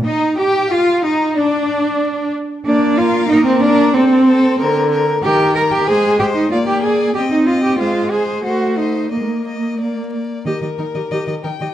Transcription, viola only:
\new Staff \with { instrumentName = "Viola" } { \time 2/4 \key ees \major \tempo 4 = 92 ees'8 g'8 f'8 ees'8 | d'4. r8 | bes4 bes4 | c'4 d4 |
ees4 aes4 | bes4 c'4 | aes4 a4 | bes4 bes4 |
g'16 g'16 ees'16 g'16 g'16 g'16 ees'16 g'16 | }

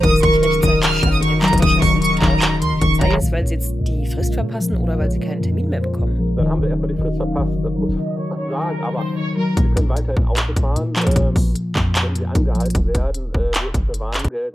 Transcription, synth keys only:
\new Staff \with { instrumentName = "Synth keys" } { \clef bass \time 4/4 \key bes \minor \tempo 4 = 151 ees8 ees4 ees4 ees8 ees8 ges8 | ees8 ees4 ees4 ees8 ees8 ges8 | bes,8 bes,4 bes,4 bes,8 bes,8 f8 | bes,8 bes,4 bes,4 bes,8 bes,8 f8 |
ees8 ees4 ees4 ees8 ees8 ges8 | ees8 ees4 ees4 ees8 ees8 ges8 | bes,8 bes,4 bes,4 bes,8 bes,8 f8 | bes,8 bes,4 bes,4 bes,8 bes,8 f8 |
r1 | }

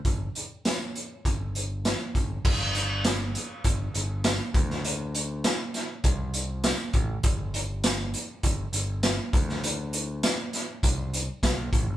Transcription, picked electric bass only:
\new Staff \with { instrumentName = "Picked electric bass" } { \clef bass \time 4/4 \key a \dorian \tempo 4 = 100 g,,8 r4. g,,4. g,,8 | g,,2 g,,8 g,,4 d,8~ | d,4. r8 c,4. a,,8 | g,,2 g,,8 g,,4 d,8~ |
d,4. r8 c,4 c,16 b,,16 a,,16 g,,16 | }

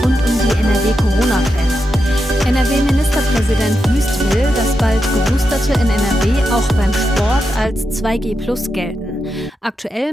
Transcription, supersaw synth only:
\new Staff \with { instrumentName = "Supersaw synth" } { \time 4/4 \key d \major \tempo 4 = 126 <b d' g' d'' g''>8 r16 <b d' g' d'' g''>8 <b d' g' d'' g''>8 r16 <b d' g' d'' g''>8 <b d' g' d'' g''>8. <b d' g' d'' g''>16 r8 | <b d' g' d'' g''>8 r16 <b d' g' d'' g''>8 <b d' g' d'' g''>8 r16 <b d' g' d'' g''>8 <b d' g' d'' g''>8. <b d' g' d'' g''>16 r8 | <a cis' fis' cis'' fis''>8 r16 <a cis' fis' cis'' fis''>8 <a cis' fis' cis'' fis''>8 r16 <a cis' fis' cis'' fis''>8 <a cis' fis' cis'' fis''>8. <a cis' fis' cis'' fis''>16 r8 | <a cis' fis' cis'' fis''>8 r16 <a cis' fis' cis'' fis''>8 <a cis' fis' cis'' fis''>8 r16 <a cis' fis' cis'' fis''>8 <a cis' fis' cis'' fis''>8. <a cis' fis' cis'' fis''>16 r8 |
<a d' fis' d'' fis''>1 | }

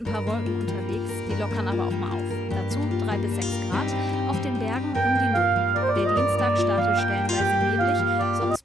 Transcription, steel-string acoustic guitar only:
\new Staff \with { instrumentName = "Steel-string acoustic guitar" } { \time 3/4 \key g \minor \tempo 4 = 148 << { bes'8 bes8 f'8 bes8 f'8 bes'8 | bes'8 bes8 f'8 bes8 f'8 bes'8 | g'8 bes8 f'8 bes8 d'16 f'16 bes'8 | <g c' ees' g'>8 c'8 ees'8 c'8 ees'8 g'8 |
bes'8 bes8 f'4 bes'8 f'8 | bes'8 bes8 f'4 bes'8 d'16 f'16 | g'8 bes8 f'4 g'8 f'8 | } \\ { g,4. g4. | g,4. g4. | g,4. g4. | g,4. g4. |
g,4. g4. | g,4. g4. | g,4. g4. | } >> }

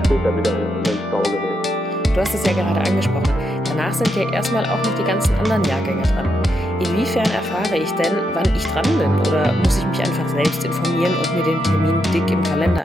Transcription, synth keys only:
\new Staff \with { instrumentName = "Synth keys" } { \time 4/4 \key f \major \tempo 4 = 75 << { r1 | r2 <e' c''>16 d''8 <d' bes'>8 r8. | r1 | r1 | } \\ { <g c' d' f' a'>2. <g b d' f' b'>4 | <g c' d' e' a' bes'>2. <aes des' ees' ges' bes'>4 | <g c' d' f' a'>2. <g b d' f' a' b'>4 | <g c' d' e' bes'>2. <aes des' ees' ges' bes'>4 | } >> }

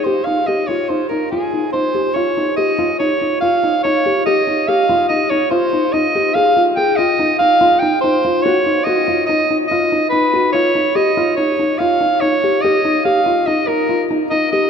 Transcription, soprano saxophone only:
\new Staff \with { instrumentName = "Soprano saxophone" } { \time 5/4 \key ees \mixolydian \tempo 4 = 143 c''8 f''8 ees''8 des''8 c''8 bes'8 aes'4 c''4 | des''4 ees''4 des''4 f''4 des''4 | ees''4 f''4 ees''8 des''8 c''4 ees''4 | f''4 g''8 ees''4 f''4 g''8 c''4 |
cis''4 dis''4 dis''8. r16 dis''4 b'4 | des''4 ees''4 des''4 f''4 des''4 | ees''4 f''4 ees''8 bes'4 r8 ees''8 ees''8 | }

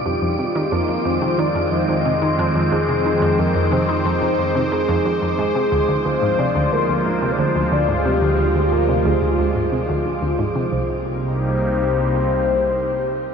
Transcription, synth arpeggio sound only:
\new Staff \with { instrumentName = "Synth arpeggio sound" } { \clef bass \time 4/4 \key c \minor \tempo 4 = 90 f,16 f,16 c16 ees16 f,16 f,16 f,16 c16 ees16 f,16 f,16 f,16 c16 ees16 f,16 f,16 | f,16 c16 ees16 f,16 f,16 f,16 c16 ees16 f,16 f,16 f,16 c16 ees16 f,16 f,16 f,16 | aes,16 c16 d,16 d,16 d,16 aes,16 c16 d,16 d,16 d,16 aes,16 c16 d,16 d,16 d,16 aes,16 | c16 d,16 d,16 d,16 aes,16 c16 d,16 d,16 d,16 aes,16 c16 d,16 d,16 d,16 aes,16 c16 |
c,8 r2. r8 | }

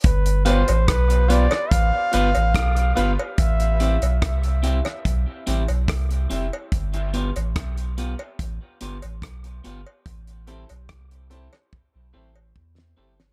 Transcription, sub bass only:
\new Staff \with { instrumentName = "Sub bass" } { \clef bass \time 4/4 \key a \minor \tempo 4 = 72 g,,8. a,,16 b,,8. r16 a,,16 r16 g,,16 a,,16 b,,8 g,,16 r16 | a,,8. b,,16 c,8. r16 b,,16 r16 a,,16 b,,16 c,8 f,,16 r16 | g,,8. a,,16 b,,8. r16 a,,16 r16 g,,16 a,,16 b,,8 g,,16 r16 | a,,8. b,,16 c,8. r8 b,,16 a,,8 e,8 g,,8 | }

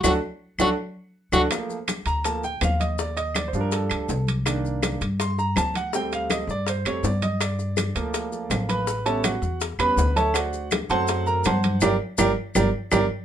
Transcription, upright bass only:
\new Staff \with { instrumentName = "Upright bass" } { \clef bass \time 4/4 \key g \minor \tempo 4 = 163 d,8 r4 d,8 r4. d,8 | r4. d,4. ees,4~ | ees,4. g,4 d,8 c,4~ | c,4. g,4. d,4~ |
d,4. g,4 r8 g,4~ | g,4. d,4. a,,4~ | a,,4. e,4 e,8 d,4~ | d,4. fis,4. g,4 |
g,,8 r8 g,,8 r8 g,,8 r8 g,,8 r8 | }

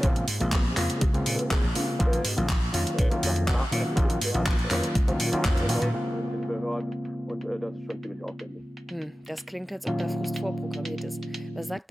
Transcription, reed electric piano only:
\new Staff \with { instrumentName = "Reed electric piano" } { \time 4/4 \key bes \minor \tempo 4 = 122 <des aes bes c' f'>8 r16 <des aes bes c' f'>8 r16 <des aes bes c' f'>8. <des aes bes c' f'>8. <des aes bes c' aes'>16 r16 <des aes bes c' f'>8 | <ees ges bes des' f'>8 r16 <ees ges bes des' f'>8 r16 <ees ges bes des' f'>8. <ees ges bes des' f'>8. <ees ges bes des' ges'>16 r16 <ees ges bes des' f'>8 | <ees ges bes des' f'>8 r16 <ees ges bes des' f'>8 r16 <ees ges bes des' f'>8. <ees ges bes des' f'>8 <ees ges bes des' f'>8. <ees ges bes des' f'>8 | <des aes bes c' f'>1~ |
<des aes bes c' f'>1 | <bes, ees ges bes des' f'>1 | }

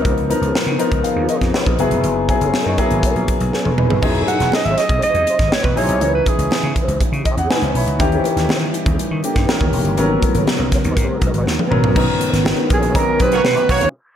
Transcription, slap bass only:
\new Staff \with { instrumentName = "Slap bass" } { \clef bass \time 4/4 \key e \lydian \tempo 4 = 121 cis,8. cis,16 r16 cis16 r16 cis,16 r16 dis,16 r16 eis,16 r16 ais,,16 fis,,16 e,,16 | fis,,8. fis,,16 r16 fis,16 r16 gis,,16 r16 ais,,16 r16 b,,16 r16 e,,16 e,,16 fis,,16 | e,,8 r16 e,,16 r16 gis,,16 r16 b,,16 r16 e,16 r16 gis,,16 r16 e,,16 ais,,16 b,,16 | cis,8 r16 cis,16 r16 cis16 r16 cis,16 r16 cis16 r16 e,16 r16 cis,16 b,,16 cis,16 |
dis,8 r16 dis,16 dis8 r16 dis,16 r16 dis16 r16 g,16 r16 dis,16 e,,16 g,,16 | gis,,8 r16 gis,,16 r16 b,,16 r16 dis,16 gis,16 r16 b,,16 gis,,16 dis,16 r16 gis,,16 ais,,16 | b,,16 r8 gis,,8 r16 ais,,8 b,,8 b,,8 b,16 r16 b,,16 dis,16 | }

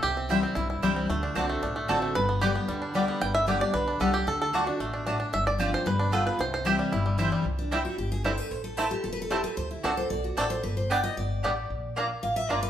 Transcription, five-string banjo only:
\new Staff \with { instrumentName = "Five-string banjo" } { \time 4/4 \key c \major \tempo 4 = 226 << { g'2 e'4. r8 | r2. a'4 | b'4 g'4. r4. | g''8 e''4 d''8 b'4 a'8 g'8 |
a'8 a'8 fis'4 r2 | e''8 d''4 c''8 b'4 a'8 b'8 | c''8 c''8 g'4 r2 | r4 <g c' e'>8 r4. <g c' e'>8 r8 |
r4 <a c' e'>8 r4. <a c' e'>8 r8 | r4 <a c' d'>8 r4. <a c' d'>8 r8 | r4 <g b d'>8 r4. <g b d'>8 r8 | r4 <bes d'>8 r4. <bes d'>8 r8 | } \\ { r8 c'8 g8 c'4 e'8 g8 c'8 | a8 d'8 c'8 a8 d'8 a4 a8 | r8 b4 b8 g8 d'8 g8 b8~ | b4 d'4. d'4. |
r4. d'8 a8 d'8 d'8 d'8 | r4 g'4 r8 d'4. | r4. g8 e'8 g8 e'8 g8 | r1 |
r1 | r1 | r1 | r1 | } >> }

